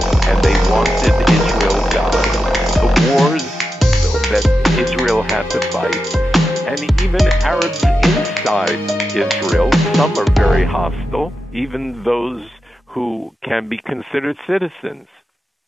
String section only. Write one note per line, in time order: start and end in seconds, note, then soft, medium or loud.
0.00 3.77 F3 medium
0.00 3.77 F4 medium
0.00 3.77 G#4 medium
0.00 0.42 C5 medium
0.00 3.77 G5 medium
0.43 3.80 D#5 medium
3.81 7.16 F2 medium
3.81 7.16 F3 medium
3.81 7.16 G4 medium
3.81 7.16 G#4 medium
3.81 7.16 C5 medium
7.19 10.33 G#2 medium
7.19 10.33 G#3 medium
7.19 10.33 D#4 medium
7.19 10.33 A#4 medium
7.19 10.33 D#5 medium
10.36 10.56 F3 medium
10.36 10.56 C4 medium
10.36 10.56 G4 medium
10.36 10.56 G#4 medium
10.36 10.56 F5 medium